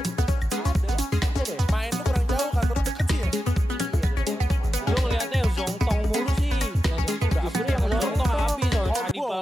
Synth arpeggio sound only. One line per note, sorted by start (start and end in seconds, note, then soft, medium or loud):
0.18 0.25 B3 loud
0.28 0.34 C#4 loud
0.52 0.61 B3 loud
0.65 0.70 C#4 loud
0.89 0.95 B3 loud
0.98 1.04 C#4 loud
1.22 1.31 B3 loud
1.35 1.40 C#4 loud
1.59 1.65 B3 loud
1.69 1.75 C#4 loud
1.92 2.01 B3 loud
2.06 2.10 C#4 loud
2.29 2.36 B3 loud
2.39 2.45 C#4 loud
2.62 2.72 B3 loud
2.76 2.80 C#4 loud
2.86 2.90 C#4 medium
3.09 3.18 G#3 medium
3.23 3.29 C#4 medium
3.46 3.51 B3 loud
3.70 3.76 B3 loud
3.80 3.86 C#4 loud
4.03 4.12 B3 loud
4.17 4.21 C#4 loud
4.40 4.47 B3 loud
4.50 4.56 C#4 loud
4.73 4.83 B3 loud
4.87 4.91 C#4 loud
5.10 5.17 B3 loud
5.20 5.26 C#4 loud
5.44 5.53 B3 loud
5.57 5.62 C#4 loud
5.81 5.87 B3 loud
5.91 5.97 C#4 loud
6.14 6.23 B3 loud
6.28 6.32 C#4 loud
6.51 6.58 B3 loud
6.61 6.67 C#4 loud
6.85 6.94 B3 loud
6.98 7.02 C#4 loud
7.21 7.28 B3 loud
7.31 7.37 C#4 loud
7.55 7.64 B3 loud
7.68 7.73 C#4 loud
7.92 7.98 B3 loud
8.02 8.08 C#4 loud
8.25 8.34 B3 loud
8.39 8.43 C#4 loud
8.62 8.69 B3 loud
8.72 8.78 C#4 loud
8.95 9.04 B3 loud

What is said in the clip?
itu Ada lah. masih ada ya? Main lu kurang jauh, kantor lu deket sih ya? Iya, udah nggak ada pemandangan. Lu ngeliatnya yang zongtong mulu sih. Yang Zontong udah Justru habis yang banget. Zontong. Zongtong habis soalnya kanibal